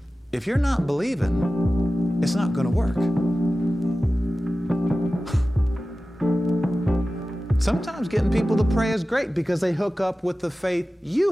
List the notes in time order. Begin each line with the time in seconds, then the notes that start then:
0.55 kick, ride
0.78 snare
0.98 ride
1.21 F3 A#3 D4 G4, kick
1.42 F3 A#3 D4 G4, snare, ride
1.65 kick
1.85 ride
2.29 ride
2.52 ride
2.72 kick, ride
2.95 F3 A#3 D4 G4
3.16 snare, ride
3.59 open hi-hat
4.03 kick, ride
4.46 ride
4.70 F3 A#3 D4 G4
4.90 F3 A#3 D4 G4, snare, ride
5.13 snare
5.33 kick, ride
5.56 kick
5.76 ride
6.20 F3 A#3 D4 A4, ride
6.63 snare, ride
6.86 F3 A#3 D4 G4, kick
7.07 ride
7.29 ride
7.50 kick, ride
7.73 snare
7.93 ride
8.17 E3 A3 C4 G4, kick
8.37 E3 A3 C4 G4, snare, ride
8.60 kick
8.81 ride